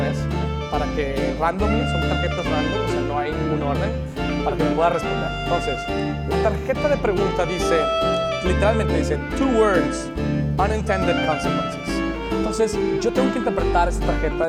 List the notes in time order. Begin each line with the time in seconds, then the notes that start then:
Already playing: D2 C5
0.19 E4
0.30 D3 F3 C4 D4 A4
0.61 D5
0.73 A1 D3 F3 C4 D4 A4
1.16 D3 F3 C4 D4 A4
1.59 D2 D3 F3 C4 D4 A4 F5
2.01 D3 F3 C4 D4 A4
2.32 D5
2.44 A1 D3 F3 C4 D4 A4 C5
2.75 A4
2.87 D3 F3 C4 D4 F4 A4
3.17 D4
3.31 D2 D3 F3 C4 D4 E4 A4
3.61 C4
3.75 D3 F3 C4 D4 A4
4.16 A1 D3 F3 C4 D4 A4 F5
4.29 D5
4.41 A4
4.51 F4
4.59 D3 F3 C4 D4 E4 A4
4.72 A4
4.82 C5
4.93 E5
5.02 G1 D3 F3 A#3 D4 G4 F5
5.46 D3 F3 A#3 D4 G4
5.88 D2 D3 F3 A#3 D4 G4
6.31 D3 F3 A#3 D4 G4
6.73 G1 D3 F3 A#3 D4 G4 D5
7.03 F4
7.16 D3 F3 A#3 D4 G4 A4
7.46 D5
7.59 A#1 D3 F3 A#3 D4 G4 E5
8.01 C2 D3 F3 A#3 D4 G4
8.32 D5
8.45 D2 D3 F3 C4 D4 A4 C5
8.74 A4
8.88 D3 F3 C4 D4 F4 A4
9.17 D4
9.30 A1 D3 F3 C4 D4 E4 A4
9.74 D3 F3 C4 D4 A4
10.15 D2 D3 F3 C4 D4 A4
10.58 D2 D3 F3 C4 D4 A4
10.88 E5
11.00 C2 D3 F3 C4 D4 A4 F5
11.18 G5
11.32 F5
11.43 A#1 D3 F3 C4 D4 A4
11.47 E5
11.75 D5
11.87 A1 E3 G3 C#4 E4 A4 C#5
12.18 A#4
12.30 E3 G3 C#4 E4 A4
12.60 G#4
12.72 E1 E3 G3 C#4 E4 G4 A4
13.01 F4
13.15 E3 G3 C#4 E4 A4
13.44 G4
13.58 G1 D3 F3 A#3 D4 F4 G4
13.89 A3
14.01 D3 F3 A#3 D4 G4
14.31 F4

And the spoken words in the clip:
vez. Para que randomly, son tarjetas random, o sea, no hay ningún orden, para que me pueda responder. Entonces, la tarjeta de pregunta dice, literalmente dice, two words, unintended consequences. Entonces, yo tengo que interpretar esa tarjeta